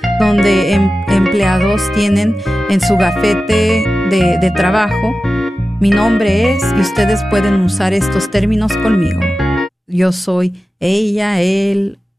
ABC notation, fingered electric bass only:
X:1
M:4/4
L:1/8
Q:1/4=173
K:Bbdor
V:1 name="Fingered electric bass" clef=bass
B,,,4 F,,2 B,,, z | C,,4 G,,2 C,, z | B,,,4 F,,2 B,,, z | E,,4 B,,,2 B,,, z |
B,,,4 F,,2 B,,, z | C,,4 G,,2 C,, z | B,,,4 F,,2 D,, z |]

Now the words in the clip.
donde em, empleados tienen en su gafete de trabajo mi nombre es, y ustedes pueden usar estos términos conmigo. Yo soy ella, él,